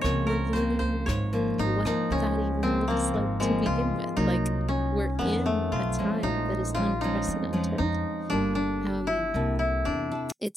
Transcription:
<<
  \new Staff \with { instrumentName = "Koto" } { \time 4/4 \key des \major \tempo 4 = 116 des''8 bes'8 c''8 c''8 des''4 ees'8 ees'8 | des'4 c'8 bes4 aes8 f'4 | ees'4 des'4 ces'8 a8 f'4 | ees'4 f'8 ees'4. ees'4 |
d'8 d'4 fes'4 e'8 d'4 | }
  \new Staff \with { instrumentName = "Nylon-string guitar" } { \time 4/4 \key des \major << { <f bes c'>4 <f bes c'>4. <f bes>4 <f bes>8~ | <f bes>4 <f bes c'>8 <f bes c'>4 <f bes c'>4. | <ges bes ees'>4. r8 <ees a cis'>4 r8 <f gis cis'>8~ | <f gis cis'>4 <f aes des'>8 <f aes des'>4 <f aes des'>4. |
<bes f' a'>4. r8 <bes e' a'>4. <e' a'>8 | } \\ { des2 aes,2 | des2 aes,2 | r2 f,2 | bes,2 f,2 |
g2 c2 | } >> }
  \new Staff \with { instrumentName = "Upright bass" } { \clef bass \time 4/4 \key des \major des,2 aes,,4 aes,,8 r8 | des,2 aes,,4 des,8 r8 | c,2 f,4 ces,8 r8 | bes,,2 f,4 f,8 r8 |
g,,2 c,4 e,8 r8 | }
  \new DrumStaff \with { instrumentName = "Drums" } \drummode { \time 4/4 <hh bd ss>8 hh8 hh8 <hh bd>8 <hh bd ss>8 hh8 hh8 <hh bd ss>8 | r4 r4 r4 r4 | r4 r4 r4 r4 | r4 r4 r4 r4 |
r4 r4 r4 r4 | }
>>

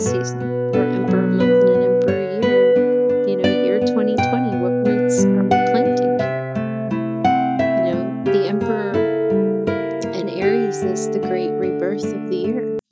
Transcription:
\new Staff \with { instrumentName = "Nylon-string guitar" } { \time 3/4 \key b \minor \tempo 4 = 87 << { fis'4 a'4 b'4 | cis''8 b'4. d''4 | \key g \major g''2 fis''4 | e''4. fis''8 e''8 r8 |
g'4 a'4 ais'4 | g'4 fis'4. r8 | } \\ { b,8 b8 <b d'>8 fis8 <b d'>8 b8 | d8 b8 <b d'>8 d'8 <b d'>8 b8 | b,8 b8 <b d'>8 g8 <b d'>8 b8 | c8 a8 <a e'>8 c'8 <a e'>8 a8 |
cis8 ais8 <ais e'>8 g8 <ais e'>8 ais8 | d8 a8 <a d'>8 d'8 <a d'>8 a8 | } >> }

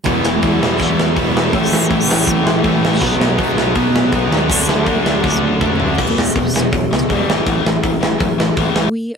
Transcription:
<<
  \new Staff \with { instrumentName = "Distorted electric guitar" } { \time 4/4 \key e \major \tempo 4 = 162 <e gis b e'>4 <e gis b e'>8 <e gis b e'>8 <e gis b e'>4 <e gis b e'>8 <e gis b e'>8 | <a, e a cis' e'>4 <a, e a cis' e'>8 <a, e a cis' e'>8 <a, e a cis' e'>4 <a, e a cis' e'>8 <a, e a cis' e'>8 | <b, fis b dis'>4 <b, fis b dis'>8 <b, fis b dis'>8 <b, fis b dis'>4 <b, fis b dis'>8 <b, fis b dis'>8 | <d fis a d'>4 <d fis a d'>8 <d fis a d'>8 <d fis a d'>4 <d fis a d'>8 <d fis a d'>8 |
r1 | r1 | }
  \new Staff \with { instrumentName = "Distorted electric guitar" } { \clef bass \time 4/4 \key e \major <e, b, e>4 <e, b, e>8 <e, b, e>8 <e, b, e>4 <e, b, e>8 <e, b, e>8 | <a, e a>4 <a, e a>8 <a, e a>8 <a, e a>4 <a, e a>8 <a, e a>8 | <b, fis b>4 <b, fis b>8 <b, fis b>8 <b, fis b>4 <b, fis b>8 <b, fis b>8 | <d a d'>4 <d a d'>8 <d a d'>8 <d a d'>4 <d a d'>8 <d a d'>8 |
<e, b, e>8 <e, b,>8 <e, b,>8 <e, b,>8 <e, b,>8 <e, b,>8 <e, b, e>8 <e, b, e>8 | <a, e a>8 <a, e>8 <a, e>8 <a, e>8 <a, e>8 <a, e>8 <a, e a>8 <a, e a>8 | }
  \new Staff \with { instrumentName = "Picked electric bass" } { \clef bass \time 4/4 \key e \major e,,8 e,,8 e,8 e,,8 e,4 e,,8 e,,8 | a,,8 a,,8 a,,8 a,,8 a,,8 a,,8 a,,8 a,,8 | b,,8 b,,8 b,8 b,,8 b,4 b,,8 dis,8 | d,8 d,8 d,8 d,8 d,8 d,8 d,8 d,8 |
e,,8 e,,8 e,,8 e,,8 e,,8 cis,8 e,,8 gis,,8 | a,,8 a,,8 a,,8 a,,8 fis,8 a,,8 a,,8 a,,8 | }
  \new DrumStaff \with { instrumentName = "Drums" } \drummode { \time 4/4 <hho bd>8 sn8 <hho bd>8 sn8 <hho bd>8 sn8 <hho bd>8 sn8 | <hho bd>8 sn8 <hho bd>8 sn8 <hho bd>8 sn8 <hho bd>8 sn8 | <hho bd>8 sn8 <hho bd>8 sn8 <hho bd>8 sn8 <hho bd>8 sn8 | <hho bd>8 sn8 <hho bd>8 sn8 <bd sn>4 <bd toml>8 tomfh8 |
<cymc bd>8 sn8 <hho bd>8 sn8 <hho bd>8 sn8 <hho bd>8 sn8 | <hho bd>8 sn8 <hho bd>8 sn8 <hho bd>8 sn8 <hho bd>8 sn8 | }
>>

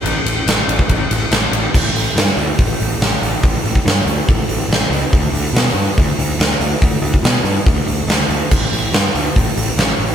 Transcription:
<<
  \new Staff \with { instrumentName = "Picked electric bass" } { \clef bass \time 4/4 \key a \mixolydian \tempo 4 = 142 a,,8 a,,8 a,,8 a,,8 a,,8 a,,8 a,,8 a,,8 | a,,8 a,,8 g,8 d,8 a,,8 a,,8 a,,8 a,,8 | a,,8 a,,8 g,8 d,8 a,,8 a,,8 a,,8 cis,8 | d,8 d,8 b,8 g,8 d,8 d,8 d,8 d,8 |
d,8 d,8 b,8 g,8 d,8 d,8 d,8 d,8 | a,,8 a,,8 g,8 d,8 a,,8 a,,8 a,,8 a,,8 | }
  \new DrumStaff \with { instrumentName = "Drums" } \drummode { \time 4/4 cymr8 cymr8 <cymr sn>8 cymr16 bd16 <bd cymr>8 cymr8 <cymr sn>8 cymr8 | <cymc bd>8 hho8 <hho sn>16 sn16 hho8 <hho bd>8 hho8 <hho sn>8 hho8 | <hho bd>8 hho16 bd16 <hho sn>8 hho8 <hho bd>8 hho8 <hho sn>16 sn16 hho8 | <hho bd>8 hho8 <hho sn>16 sn16 hho8 <hho bd>8 hho8 <hho sn>16 sn16 hho8 |
<hho bd>8 hho16 bd16 <hho sn>8 hho8 <hho bd>8 hho8 <hho sn>16 sn16 hho8 | <cymc bd>8 hho8 <hho sn>8 hho8 <hho bd>8 hho8 <hho sn>8 hho8 | }
>>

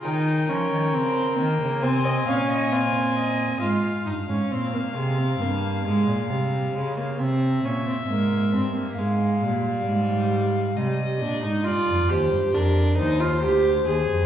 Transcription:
<<
  \new Staff \with { instrumentName = "Violin" } { \time 4/4 \key aes \major \tempo 4 = 67 g''2 aes''2 | \key f \minor f''1 | e''2 f''2 | ees''4 d''8 c''8 bes'8 c''4. | }
  \new Staff \with { instrumentName = "Violin" } { \time 4/4 \key aes \major bes'2 c''16 ees''16 f''16 ees''16 f''8 ees''8 | \key f \minor r1 | r1 | r1 | }
  \new Staff \with { instrumentName = "Viola" } { \time 4/4 \key aes \major ees'8 des'8 c'8 bes8 c'8 des'8 c'4 | \key f \minor f'8 ees'16 des'16 c'16 bes16 aes16 c'16 bes8 aes8 g8 aes16 bes16 | c'8 des'16 c'16 bes8 c'16 bes16 aes8 g4. | g8 d'16 ees'16 f'8 g'8 d'8 ees'16 f'16 g'8 aes'8 | }
  \new Staff \with { instrumentName = "Cello" } { \clef bass \time 4/4 \key aes \major ees8 f16 ees16 des8 ees16 des16 c8 bes,4. | \key f \minor aes,8 g,16 aes,16 bes,8 c8 g,8 aes,16 bes,16 c8 des8 | c8 bes,8 aes,8 g,8 aes,8 bes,8 aes,4 | c8 bes,16 aes,16 g,16 f,16 ees,16 g,16 f,8 ees,8 d,8 ees,16 f,16 | }
>>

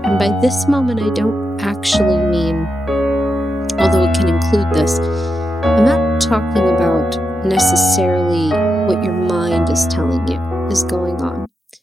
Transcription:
<<
  \new Staff \with { instrumentName = "Grand piano" } { \time 6/8 \key e \major \tempo 4. = 63 fis''2. | dis''4. cis''4. | e''2. | cis''4. cis''4. |
fis''4. dis''4. | e''2~ e''8 r8 | }
  \new Staff \with { instrumentName = "Grand piano" } { \time 6/8 \key e \major fis,4. <cis' gis'>4. | cis,4. <cis' gis'>4. | e,4. <b gis'>4. | dis,4. <b fis'>4. |
fis,4. <a gis'>4. | e,4. <b fis'>4. | }
>>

